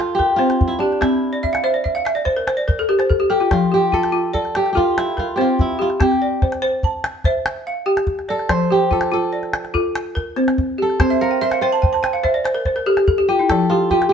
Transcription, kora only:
Already playing: F4 G4 A4
0.15 G4
0.36 F4
0.68 E4
0.79 D4
1.01 E4
3.30 G4
3.53 F4
3.74 G4
3.94 A4
4.34 A4
4.56 G4
4.73 G4
4.77 F4
4.98 E4
5.19 F4
5.36 G4
5.41 F4
5.61 E4
5.81 F4
6.02 G4
8.30 A4
8.50 C5
8.72 G4
8.92 A4
9.13 A4
10.82 A4
11.00 C5
11.21 A#4
11.42 C5
11.61 C5
13.28 G4
13.49 A4
13.70 F4
13.91 G4
14.09 G4

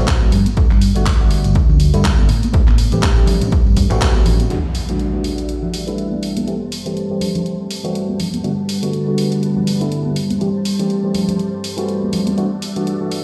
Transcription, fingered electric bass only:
Already playing: A2
0.22 A1
0.33 G2
0.57 G1
0.71 G2
0.96 G1
1.45 G1
1.55 muted fingered electric bass stroke
1.69 D2
1.94 G2
2.19 G1
2.29 A2
2.54 A1
2.68 A2
2.92 A1
3.28 muted fingered electric bass stroke
3.42 A1
3.66 G2
3.91 A2
4.26 A1

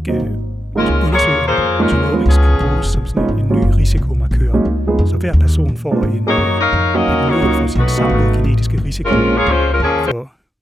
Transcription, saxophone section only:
0.78 G#3 C#4 F4 A#4
1.12 A#3 F4 G#4 C#5
1.47 A#3 F4 G#4 C5
1.81 G#3 C#4 F4 A#4
2.29 F3 B3 C#4 G#4
6.28 A#3 D#4 F#4 C#5
6.61 D#4 A#4 C#5 F5
6.95 C#4 F#4 A#4 D#5
7.29 A#3 D#4 F#4 C#5
7.77 A3 D#4 F#4 B4
9.05 G#3 C#4 F4 A#4
9.37 A#3 F4 G#4 C#5
9.49 G#3 C#4 F4 C5
9.73 G#3 C#4 F4 A#4
9.82 F3 A#3 C#4 G#4
10.07 G#3 C#4 F4 C5

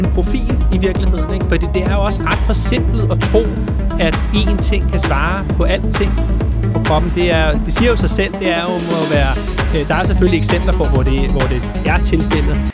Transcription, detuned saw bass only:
0.15 D#1
0.27 D#1
0.38 D#1
0.61 G#1
0.72 G#1
0.83 G#1
1.06 B1
1.18 B1
1.29 B1
1.52 C#2
1.63 C#2
1.74 C#2
1.97 A1
2.09 A1
2.20 G1
2.43 A1
2.54 A1
2.65 A1
2.88 A2
3.00 A2
3.11 A2
3.34 B1
3.45 B1
3.56 B1
3.79 E1
3.91 E1
4.02 E1
4.25 A1
4.36 A1
4.47 A1
4.70 C2
4.81 C2
4.93 C2
5.15 D2
5.27 D2
5.38 D2
5.61 A1
5.72 A1
5.84 G1
6.06 A1
6.18 A1
6.29 A1
6.52 A2
6.63 A2
6.74 A2
6.97 B1
7.09 B1
7.20 B1
7.43 E1
7.54 E1
7.65 E1
7.88 A1
8.00 A1
8.11 A1
9.25 G#1
9.36 G#1
9.47 F#1
9.70 G#1
9.81 G#1
9.93 G#1
10.15 G#2
10.27 G#2
10.38 G#2
10.61 A#1
10.72 A#1
10.84 A#1
11.06 D#1
11.18 D#1
11.29 D#1
11.52 G#1
11.63 G#1
11.74 G#1
11.97 B1
12.09 B1
12.20 B1
12.43 C#2
12.54 C#2
12.65 C#2

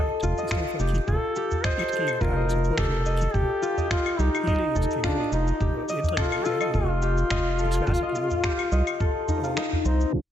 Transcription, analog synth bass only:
0.23 F1
0.80 F1
1.08 F1
2.21 F1
2.78 F1
3.34 F1
4.19 C2
4.76 F1
5.32 F1
5.61 F1
6.74 F1
7.31 F1
7.87 F1
8.72 C2
9.85 C2

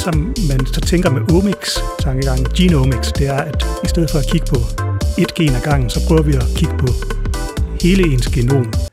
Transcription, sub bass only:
0.13 A1
0.36 E1
1.06 A2
1.29 E2
1.76 D1
1.99 D1
2.22 A1
2.92 D2
3.15 A1
3.62 A1
3.85 G1
4.08 D1
4.78 G2
5.01 D2
5.48 E1
5.71 E1
5.94 B1
6.64 E2
6.87 D1
7.34 E1
7.57 A1
7.80 E1
8.50 A2
8.73 E2

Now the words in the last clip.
som man så tænker med omics-tankegangen, genomics, det er, at i stedet for at kigge på et gen ad gangen, så prøver vi at kigge på hele ens genom